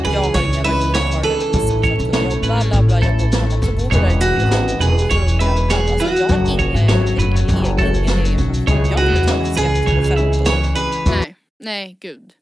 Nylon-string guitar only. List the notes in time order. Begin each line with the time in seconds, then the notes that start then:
Already playing: C#3 E3 E4 G#4
0.07 C#4
0.37 C#3
0.66 E4
0.97 E3
1.25 G#4
1.55 A2 A4
1.85 E4
2.14 A3
2.44 C#4
2.74 A2
3.04 E4
3.34 A3
3.63 A4
3.93 E3 G#4
4.23 C#4
4.53 B3
4.80 B3
5.11 E3
5.41 C#4
5.70 B3
6.01 G#4
6.31 F#2 F#4
6.61 C#4
6.92 F#3
7.21 A3
7.51 F#2
7.80 C#4
8.11 F#3
8.41 F#4
8.70 C#3 G#4
8.99 E4
9.29 E3
9.59 C#4
9.88 C#3
10.18 E4
10.48 E3
10.78 G#4
11.06 E3 F#4